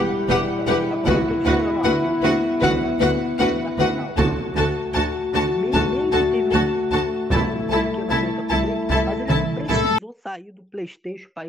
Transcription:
0.00 1.03 G3 medium
0.00 4.02 E4 medium
0.29 0.38 E1 medium
0.29 0.37 E2 medium
0.29 0.37 G4 soft
0.29 0.37 B4 medium
0.29 0.38 F#5 medium
0.67 0.76 E1 medium
0.67 0.76 E2 medium
0.67 0.77 G4 soft
0.67 0.76 B4 medium
0.67 0.75 F#5 medium
1.06 1.14 D2 medium
1.06 1.15 D2 medium
1.06 4.02 B3 medium
1.06 1.16 F#4 medium
1.06 1.15 B4 medium
1.06 1.14 F#5 medium
1.06 taiko medium
1.45 1.53 D2 medium
1.45 1.54 D2 medium
1.45 1.55 F#4 medium
1.45 1.53 B4 medium
1.45 1.53 F#5 soft
1.85 1.93 D2 medium
1.85 1.93 F#4 medium
1.85 1.93 B4 medium
1.85 1.93 F#5 medium
2.23 2.31 D2 medium
2.23 2.32 D2 medium
2.23 2.32 F#4 medium
2.23 2.31 B4 soft
2.23 2.33 F#5 medium
2.60 2.71 D2 medium
2.60 2.71 F#4 soft
2.60 2.68 B4 medium
2.60 2.71 F#5 medium
2.60 taiko medium
3.00 3.08 D2 medium
3.00 3.09 D2 medium
3.00 3.09 F#4 medium
3.00 3.08 B4 soft
3.00 3.09 F#5 medium
3.40 3.48 D2 medium
3.40 3.49 D2 medium
3.40 3.49 F#4 medium
3.40 3.49 B4 medium
3.40 3.48 F#5 medium
3.79 3.87 D2 medium
3.79 3.88 D2 medium
3.79 3.87 F#4 soft
3.79 3.87 B4 soft
3.79 3.88 F#5 soft
4.17 4.26 D2 medium
4.17 4.27 D2 medium
4.17 9.66 A3 medium
4.17 7.28 F#4 medium
4.17 4.27 F#4 medium
4.17 4.25 A4 medium
4.17 4.26 A5 soft
4.17 taiko medium
4.56 4.64 D2 medium
4.56 4.66 D2 medium
4.56 4.65 F#4 soft
4.56 4.65 A4 soft
4.56 4.65 A5 soft
4.95 5.03 D2 soft
4.95 5.04 D2 medium
4.95 5.03 F#4 soft
4.95 5.04 A4 soft
4.95 5.03 A5 medium
5.34 5.42 D2 medium
5.34 5.43 D2 medium
5.34 5.42 F#4 soft
5.34 5.43 A4 soft
5.34 5.43 A5 soft
5.73 5.82 D2 medium
5.73 5.82 D2 soft
5.73 5.83 F#4 soft
5.73 5.81 A4 soft
5.73 5.81 A5 medium
5.73 taiko medium
6.12 6.20 D2 medium
6.12 6.21 D2 soft
6.12 6.21 F#4 soft
6.12 6.21 A4 soft
6.12 6.20 A5 soft
6.51 6.61 D2 soft
6.51 6.61 D2 medium
6.51 6.61 F#4 soft
6.51 6.59 A4 soft
6.51 6.61 A5 soft
6.92 7.00 D2 soft
6.92 7.00 F#4 soft
6.92 7.00 A4 soft
6.92 7.00 A5 soft
7.31 7.39 C2 soft
7.31 7.40 C2 soft
7.31 9.66 E4 medium
7.31 7.41 E4 soft
7.31 7.39 A4 soft
7.31 7.39 A5 soft
7.31 taiko medium
7.71 7.79 C2 soft
7.71 7.80 C2 soft
7.71 7.80 E4 soft
7.71 7.80 A4 soft
7.71 7.79 A5 soft
8.10 8.19 C2 soft
8.10 8.19 E4 soft
8.10 8.20 A4 soft
8.10 8.18 A5 soft
8.50 8.59 C2 soft
8.50 8.58 E4 soft
8.50 8.59 A4 soft
8.50 8.58 A5 soft
8.90 8.98 C2 soft
8.90 8.99 C2 soft
8.90 8.98 E4 soft
8.90 8.99 A4 soft
8.90 8.99 A5 soft
8.90 taiko medium
9.29 9.38 C2 soft
9.29 9.38 E4 soft
9.29 9.37 A4 soft
9.29 9.38 A5 soft
9.29 taiko mid medium
9.69 9.77 C2 soft
9.69 9.78 C2 soft
9.69 9.98 A3 medium
9.69 9.77 E4 soft
9.69 9.98 A4 medium
9.69 9.78 A4 soft
9.69 9.77 A5 soft
9.69 taiko low-mid medium

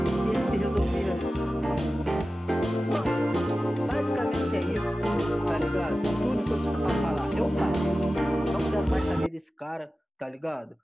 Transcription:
0.00 0.32 D#3 medium
0.00 0.32 G3 medium
0.00 0.50 A#3 medium
0.00 0.32 C4 medium
0.00 0.49 C4 medium
0.00 0.32 F4 medium
0.00 0.47 F4 medium
0.00 0.32 G4 medium
0.05 0.32 C2 medium
0.05 kick soft
0.05 snare medium
0.05 hi-hat pedal medium
0.05 ride medium
0.34 0.42 C2 soft
0.34 0.48 D#3 medium
0.34 0.48 G3 medium
0.34 0.48 C4 medium
0.34 0.48 F4 medium
0.34 ride medium
0.48 0.90 D2 medium
0.48 0.76 A#3 medium
0.48 0.76 C4 medium
0.48 0.78 G4 medium
0.48 kick soft
0.76 1.19 A#3 medium
0.76 1.30 C4 medium
0.76 1.21 F4 medium
0.76 kick medium
0.76 crash medium
0.92 1.18 D#2 medium
0.92 hi-hat pedal medium
1.19 1.26 D#2 soft
1.19 2.02 A#3 medium
1.19 2.02 D#4 soft
1.19 1.72 G4 medium
1.19 ride soft
1.35 1.76 C2 medium
1.35 kick soft
1.35 ride medium
1.62 1.75 D#3 medium
1.62 1.76 A#3 medium
1.62 1.76 D4 medium
1.77 2.18 D2 medium
1.77 kick soft
1.77 snare medium
1.77 hi-hat pedal medium
1.77 ride medium
2.06 2.19 F3 medium
2.06 2.19 A3 medium
2.06 2.19 D#4 medium
2.06 2.19 G4 medium
2.19 2.61 F2 medium
2.19 kick soft
2.19 ride medium
2.48 2.61 F3 soft
2.48 3.01 A3 medium
2.48 2.61 A3 soft
2.48 3.02 C4 medium
2.48 2.61 D#4 medium
2.48 2.92 F4 medium
2.48 2.62 G4 medium
2.62 3.04 A2 medium
2.62 kick soft
2.62 snare medium
2.62 hi-hat pedal soft
2.62 ride medium
2.90 3.02 G#4 medium
2.90 snare soft
2.90 ride soft
3.01 3.05 A4 medium
3.05 3.19 A#2 medium
3.05 3.30 A#3 medium
3.05 3.31 D4 medium
3.05 3.32 D4 medium
3.05 3.87 F4 medium
3.05 3.31 A4 medium
3.05 3.33 A#4 medium
3.05 3.31 C5 medium
3.05 kick soft
3.05 ride medium
3.19 3.33 A2 medium
3.33 3.47 F2 medium
3.33 3.90 C4 medium
3.33 3.91 D4 medium
3.33 3.74 G#4 medium
3.33 snare medium
3.33 ride medium
3.47 3.88 A2 medium
3.47 hi-hat pedal medium
3.76 ride soft
3.90 4.16 G2 medium
3.90 4.17 C4 medium
3.90 4.17 D4 medium
3.90 4.18 G#4 medium
3.90 kick soft
3.90 ride medium
4.18 4.26 G2 soft
4.18 4.71 C4 medium
4.18 4.71 D4 medium
4.18 4.62 A4 loud
4.33 4.74 F2 medium
4.33 kick soft
4.33 snare medium
4.33 hi-hat pedal soft
4.33 ride medium
4.62 4.75 A#4 medium
4.62 ride soft
4.75 5.17 A#1 medium
4.75 5.02 F4 medium
4.75 5.57 G#4 medium
4.75 5.02 D5 loud
4.75 kick soft
4.75 ride medium
5.03 5.16 G#3 medium
5.03 5.16 D4 medium
5.03 5.61 D4 medium
5.03 5.61 F4 medium
5.03 5.16 F4 medium
5.03 5.43 A#4 loud
5.03 snare soft
5.17 5.59 G#1 medium
5.17 kick soft
5.17 snare medium
5.17 hi-hat pedal medium
5.17 ride medium
5.47 ride medium
5.60 5.87 C2 medium
5.60 5.88 D4 medium
5.60 5.87 F4 medium
5.60 5.90 A#4 medium
5.60 kick soft
5.60 ride medium
5.88 5.96 C2 soft
5.88 6.42 G#3 medium
5.88 6.30 D4 medium
5.88 6.32 F4 medium
6.03 6.28 A#1 medium
6.03 kick soft
6.03 snare medium
6.03 hi-hat pedal medium
6.03 ride medium
6.30 6.37 A#1 soft
6.30 7.12 A#3 medium
6.30 6.75 D4 medium
6.30 6.75 G4 medium
6.46 6.87 D#2 medium
6.46 kick soft
6.46 ride medium
6.75 7.56 D4 medium
6.75 7.18 G#4 medium
6.87 7.29 C2 medium
6.87 7.13 D#3 medium
6.87 7.13 G3 medium
6.87 7.14 A#3 medium
6.87 7.14 D4 medium
6.87 kick soft
6.87 snare medium
6.87 hi-hat pedal soft
6.87 ride medium
7.16 7.31 G4 medium
7.16 ride soft
7.30 7.72 D2 medium
7.30 8.12 G3 medium
7.30 7.59 A#3 medium
7.30 7.60 D#4 medium
7.30 kick soft
7.30 ride medium
7.57 8.12 D#3 medium
7.57 8.13 G3 medium
7.57 8.13 A#3 medium
7.57 8.13 D4 medium
7.57 8.12 F4 medium
7.73 8.14 D#2 medium
7.73 kick soft
7.73 snare medium
7.73 hi-hat pedal medium
7.73 ride medium
8.03 ride soft
8.15 8.57 C2 medium
8.15 8.41 D#3 medium
8.15 8.97 A#3 medium
8.15 8.42 A#3 medium
8.15 8.42 D4 medium
8.15 8.89 D#4 medium
8.15 8.82 G4 medium
8.15 kick soft
8.15 ride medium
8.45 snare soft
8.58 9.00 D2 medium
8.58 kick soft
8.58 snare medium
8.58 hi-hat pedal medium
8.58 ride medium
8.87 9.26 C4 medium
8.87 9.26 D#4 medium
8.87 9.26 A4 medium
8.87 kick medium
8.87 crash medium
9.00 9.26 F2 medium
9.17 high tom medium

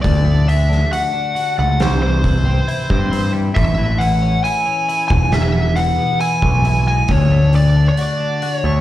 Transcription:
0.02 0.83 D2 loud
0.02 0.46 D3 medium
0.02 0.49 D5 loud
0.02 kick loud
0.02 open hi-hat soft
0.25 1.36 A3 medium
0.47 1.58 D3 medium
0.47 0.92 E5 loud
0.47 open hi-hat soft
0.70 1.12 D4 medium
0.70 snare soft
0.91 1.34 F#4 medium
0.91 1.55 F#5 loud
0.91 open hi-hat medium
1.13 1.80 D4 medium
1.35 1.80 F#4 medium
1.35 open hi-hat soft
1.57 1.78 C#2 medium
1.57 1.80 A3 medium
1.57 1.82 F#5 medium
1.80 2.59 C2 loud
1.80 2.91 C3 medium
1.80 2.01 C5 medium
1.80 snare loud
1.80 open hi-hat soft
2.02 2.23 E3 medium
2.02 3.31 C5 medium
2.24 3.78 E3 medium
2.24 kick medium
2.24 open hi-hat soft
2.45 2.89 C4 medium
2.68 3.11 E4 medium
2.68 open hi-hat soft
2.90 3.49 G2 medium
2.90 3.57 C4 medium
2.90 kick medium
3.11 4.44 E4 medium
3.11 open hi-hat medium
3.33 3.56 G3 medium
3.55 4.35 A1 loud
3.55 4.66 A2 medium
3.55 4.01 E5 medium
3.55 kick loud
3.55 open hi-hat soft
3.78 3.99 E3 medium
3.98 5.11 E3 medium
3.98 4.44 F#5 medium
3.98 open hi-hat soft
4.22 4.65 C#4 medium
4.44 4.87 E4 medium
4.44 5.07 G#5 loud
4.44 open hi-hat medium
4.66 5.11 C#4 medium
4.88 5.11 E4 medium
4.88 open hi-hat medium
5.08 5.89 E1 loud
5.08 5.32 E2 medium
5.08 5.33 G#5 medium
5.08 kick loud
5.32 6.44 E2 medium
5.32 5.78 E5 loud
5.32 snare loud
5.32 open hi-hat soft
5.55 6.65 B2 medium
5.76 6.87 E3 medium
5.76 6.20 F#5 loud
5.76 open hi-hat soft
5.98 6.42 B3 medium
6.20 6.64 E4 medium
6.20 6.86 G#5 loud
6.20 open hi-hat medium
6.42 7.02 B1 medium
6.42 7.10 B3 medium
6.42 kick medium
6.65 7.10 E4 medium
6.65 open hi-hat medium
6.87 7.10 G#3 medium
6.87 7.11 G#5 loud
7.08 7.88 D2 loud
7.08 7.53 D3 medium
7.08 7.55 C#5 medium
7.08 kick loud
7.08 open hi-hat soft
7.32 8.42 A3 medium
7.53 8.64 D3 medium
7.53 7.88 D5 medium
7.53 open hi-hat soft
7.76 8.19 D4 medium
7.89 8.57 D5 medium
7.97 8.41 F#4 medium
7.97 open hi-hat medium
8.20 8.81 D4 medium
8.42 8.81 F#4 medium
8.42 open hi-hat soft
8.57 8.81 C#5 medium
8.64 8.81 D2 loud
8.64 8.81 A3 medium

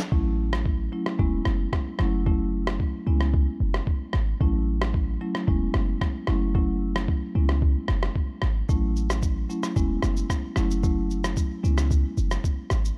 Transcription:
0.12 0.88 A1 loud
0.12 0.61 F#3 medium
0.12 0.61 A3 medium
0.12 0.62 C#4 medium
0.12 0.62 E4 loud
0.12 kick loud
0.53 cross-stick loud
0.66 kick medium
0.92 1.13 F#3 medium
0.92 1.13 A3 medium
0.92 1.13 C#4 medium
0.92 1.13 E4 medium
1.06 cross-stick medium
1.19 1.39 E1 loud
1.19 1.99 G#3 medium
1.19 1.99 B3 medium
1.19 1.98 C#4 medium
1.19 1.99 E4 medium
1.19 kick loud
1.45 1.66 F#1 loud
1.45 cross-stick medium
1.73 kick medium
1.73 cross-stick medium
1.99 2.80 F#1 loud
1.99 2.24 F#3 medium
1.99 2.24 A3 medium
1.99 2.24 C#4 medium
1.99 2.24 E4 loud
1.99 cross-stick medium
2.26 2.76 F#3 medium
2.26 2.76 A3 medium
2.26 2.76 C#4 medium
2.26 2.76 E4 loud
2.26 kick loud
2.67 cross-stick loud
2.80 kick medium
3.07 3.47 C#2 loud
3.07 3.27 G#3 medium
3.07 3.27 B3 medium
3.07 3.27 C#4 medium
3.07 3.27 E4 medium
3.21 cross-stick medium
3.34 kick loud
3.60 3.80 F#1 loud
3.74 cross-stick medium
3.87 kick loud
4.13 4.34 G#1 medium
4.13 cross-stick medium
4.40 5.17 A1 loud
4.40 4.90 F#3 medium
4.40 4.90 A3 medium
4.40 4.90 C#4 medium
4.40 4.90 E4 loud
4.40 kick loud
4.82 cross-stick loud
4.94 kick medium
5.21 5.41 F#3 medium
5.21 5.41 A3 medium
5.21 5.41 C#4 medium
5.21 5.41 E4 medium
5.35 cross-stick medium
5.47 5.68 E1 loud
5.47 6.28 G#3 medium
5.47 6.28 B3 medium
5.47 6.27 C#4 medium
5.47 6.27 E4 loud
5.47 kick loud
5.74 5.95 F#1 loud
5.74 cross-stick medium
6.01 kick loud
6.01 cross-stick loud
6.27 7.08 F#1 medium
6.27 6.53 F#3 medium
6.27 6.53 A3 medium
6.27 6.53 C#4 medium
6.27 6.53 E4 loud
6.27 cross-stick medium
6.55 7.04 F#3 medium
6.55 7.04 A3 medium
6.55 7.04 C#4 medium
6.55 7.04 E4 medium
6.55 kick loud
6.96 cross-stick loud
7.08 kick medium
7.35 7.75 C#2 loud
7.35 7.55 G#3 medium
7.35 7.56 B3 medium
7.35 7.56 C#4 medium
7.35 7.56 E4 medium
7.49 cross-stick medium
7.62 kick loud
7.88 8.09 F#1 medium
7.88 cross-stick medium
8.03 cross-stick medium
8.15 kick medium
8.42 8.62 G#1 medium
8.42 cross-stick medium
8.69 9.46 A1 loud
8.69 9.18 F#3 medium
8.69 9.19 A3 medium
8.69 9.19 C#4 medium
8.69 9.19 E4 medium
8.69 kick loud
8.69 shaker medium
8.96 shaker medium
9.10 cross-stick loud
9.10 shaker medium
9.22 kick medium
9.22 shaker medium
9.49 9.70 F#3 medium
9.49 9.70 A3 medium
9.49 9.70 C#4 medium
9.49 9.70 E4 medium
9.49 shaker soft
9.63 cross-stick medium
9.63 shaker medium
9.76 9.96 E1 loud
9.76 10.57 G#3 medium
9.76 10.57 B3 medium
9.76 10.56 C#4 medium
9.76 10.56 E4 loud
9.76 kick loud
9.76 shaker medium
10.02 10.23 F#1 medium
10.02 cross-stick medium
10.02 shaker medium
10.17 shaker medium
10.30 kick medium
10.30 cross-stick loud
10.30 shaker medium
10.56 11.37 F#1 medium
10.56 10.81 F#3 medium
10.56 10.81 A3 medium
10.56 10.82 C#4 medium
10.56 10.82 E4 loud
10.56 cross-stick medium
10.56 shaker medium
10.71 shaker medium
10.83 11.33 F#3 medium
10.83 11.33 A3 medium
10.83 11.33 C#4 medium
10.83 11.33 E4 loud
10.83 kick loud
10.83 shaker medium
11.10 shaker medium
11.24 cross-stick loud
11.24 shaker medium
11.37 kick medium
11.37 shaker medium
11.64 12.04 C#2 loud
11.64 11.84 G#3 medium
11.64 11.84 B3 medium
11.64 11.84 C#4 medium
11.64 11.84 E4 medium
11.64 shaker medium
11.78 cross-stick medium
11.78 shaker medium
11.91 kick loud
11.91 shaker medium
12.17 12.37 F#1 loud
12.17 shaker medium
12.31 cross-stick medium
12.31 shaker medium
12.44 kick medium
12.44 shaker medium
12.70 12.91 G#1 medium
12.70 cross-stick medium
12.70 shaker medium
12.85 shaker medium

